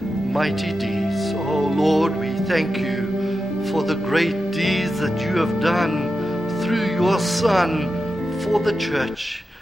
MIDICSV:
0, 0, Header, 1, 5, 480
1, 0, Start_track
1, 0, Key_signature, 0, "major"
1, 0, Tempo, 755668
1, 74, Time_signature, 6, 3, 24, 8
1, 3432, Tempo, 797872
1, 5684, End_track
2, 0, Start_track
2, 0, Title_t, "Violin section"
2, 0, Program_c, 0, 48
2, 73, Note_on_c, 0, 76, 39
2, 1494, Note_off_c, 0, 76, 0
2, 1520, Note_on_c, 0, 74, 44
2, 5079, Note_off_c, 0, 74, 0
2, 5105, Note_on_c, 0, 72, 36
2, 5684, Note_off_c, 0, 72, 0
2, 5684, End_track
3, 0, Start_track
3, 0, Title_t, "Viola"
3, 0, Program_c, 1, 41
3, 68, Note_on_c, 1, 67, 42
3, 2920, Note_off_c, 1, 67, 0
3, 2950, Note_on_c, 1, 69, 62
3, 5684, Note_off_c, 1, 69, 0
3, 5684, End_track
4, 0, Start_track
4, 0, Title_t, "Felt piano"
4, 0, Program_c, 2, 0
4, 0, Control_c, 2, 64, 127
4, 0, Note_on_c, 2, 38, 41
4, 0, Note_on_c, 2, 40, 43
4, 0, Note_on_c, 2, 57, 42
4, 0, Note_on_c, 2, 64, 47
4, 59, Note_on_c, 2, 36, 36
4, 71, Note_off_c, 2, 57, 0
4, 85, Control_c, 2, 64, 0
4, 86, Note_off_c, 2, 38, 0
4, 86, Note_off_c, 2, 64, 0
4, 89, Note_off_c, 2, 40, 0
4, 183, Control_c, 2, 64, 127
4, 302, Note_on_c, 2, 43, 29
4, 549, Note_on_c, 2, 55, 28
4, 699, Note_off_c, 2, 43, 0
4, 787, Note_on_c, 2, 64, 34
4, 941, Note_off_c, 2, 55, 0
4, 1040, Note_on_c, 2, 67, 33
4, 1178, Note_off_c, 2, 64, 0
4, 1276, Note_on_c, 2, 55, 35
4, 1424, Note_off_c, 2, 67, 0
4, 1487, Note_off_c, 2, 36, 0
4, 1515, Note_on_c, 2, 35, 48
4, 1517, Note_off_c, 2, 55, 0
4, 1532, Control_c, 2, 64, 0
4, 1628, Control_c, 2, 64, 127
4, 1748, Note_on_c, 2, 47, 36
4, 1984, Note_on_c, 2, 55, 38
4, 2133, Note_off_c, 2, 47, 0
4, 2226, Note_on_c, 2, 62, 43
4, 2370, Note_off_c, 2, 55, 0
4, 2463, Note_on_c, 2, 67, 42
4, 2610, Note_off_c, 2, 62, 0
4, 2712, Note_on_c, 2, 55, 46
4, 2849, Note_off_c, 2, 67, 0
4, 2921, Note_off_c, 2, 35, 0
4, 2948, Note_on_c, 2, 38, 58
4, 2951, Note_off_c, 2, 55, 0
4, 2961, Control_c, 2, 64, 0
4, 3053, Control_c, 2, 64, 127
4, 3197, Note_on_c, 2, 45, 44
4, 3436, Note_on_c, 2, 57, 41
4, 3578, Note_off_c, 2, 45, 0
4, 3666, Note_on_c, 2, 62, 45
4, 3811, Note_off_c, 2, 57, 0
4, 3905, Note_on_c, 2, 65, 43
4, 4046, Note_off_c, 2, 62, 0
4, 4143, Note_on_c, 2, 57, 37
4, 4286, Note_off_c, 2, 65, 0
4, 4357, Note_off_c, 2, 38, 0
4, 4382, Note_off_c, 2, 57, 0
4, 4385, Note_on_c, 2, 33, 40
4, 4392, Control_c, 2, 64, 0
4, 4495, Control_c, 2, 64, 127
4, 4620, Note_on_c, 2, 40, 30
4, 4858, Note_on_c, 2, 57, 30
4, 5006, Note_off_c, 2, 40, 0
4, 5100, Note_on_c, 2, 60, 32
4, 5247, Note_off_c, 2, 57, 0
4, 5348, Note_on_c, 2, 64, 32
4, 5493, Note_off_c, 2, 60, 0
4, 5591, Note_on_c, 2, 57, 33
4, 5684, Note_off_c, 2, 33, 0
4, 5684, Note_off_c, 2, 57, 0
4, 5684, Note_off_c, 2, 64, 0
4, 5684, End_track
5, 0, Start_track
5, 0, Title_t, "Cello"
5, 0, Program_c, 3, 42
5, 0, Note_on_c, 3, 60, 54
5, 69, Note_off_c, 3, 60, 0
5, 73, Note_on_c, 3, 55, 40
5, 3671, Note_on_c, 3, 53, 56
5, 3680, Note_off_c, 3, 55, 0
5, 5104, Note_on_c, 3, 52, 40
5, 5113, Note_off_c, 3, 53, 0
5, 5684, Note_off_c, 3, 52, 0
5, 5684, End_track
0, 0, End_of_file